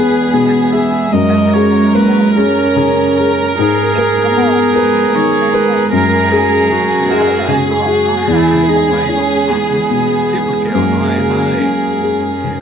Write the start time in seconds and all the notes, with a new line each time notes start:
Already playing: E2 G#3 B3 G#4 B4
0.33 B2 G#4
0.72 G#4 E5
1.12 F#2 G#3 C#4 A#4 D#5 A#5
1.54 G#4 C#5
1.95 A#3 B4
2.36 C#4 G#4 A#4
2.76 C#3 G#4
3.18 G#4 A#4
3.58 G#2 G#3 B3 G#4
3.98 A#4
4.37 B3
4.75 A#4 B4
5.15 D#3 C#5
5.54 A#4 B4
5.93 F#2 C#4 G#4 A#4
6.31 G#4
6.70 C#4 F#4
7.10 F#4 G#4 A#4
7.48 C#3 G#4
7.87 F#4 G#4
8.27 E2 G#3 B3 E4 G#4
8.68 D#4 G#4
8.91 B3
9.08 C#4 E4
9.49 B3 G#4
9.91 B2
10.32 G#4
10.73 F#2 A#3 C#4 G#4 A#4
11.18 G#4
11.59 C#4
12.02 G#4
12.44 C#3